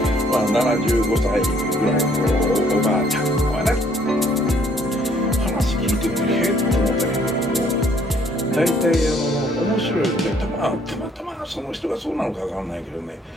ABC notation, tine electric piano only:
X:1
M:4/4
L:1/16
Q:1/4=108
K:Bblyd
V:1 name="Tine electric piano"
[A,CD^Fc]8- [A,CDFc]3 z2 [A,CDFd]3 | [A,CD^Fc]8- [A,CDFc]3 z2 [A,CDFd]3 | [B,CEGc]8- [B,CEGc]3 z2 [B,CEGd]3 | [B,CEGc]8- [B,CEGc]3 z2 [B,CEGc] [B,CEGB]2 |
[B,DFAc]16 |]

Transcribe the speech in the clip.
まあ、75歳ぐらいのおばあちゃんやわな。話聞いててへっと思ったんやけども大体あの面白いことにたまたまたまその人がそうなのか分かんないけどね、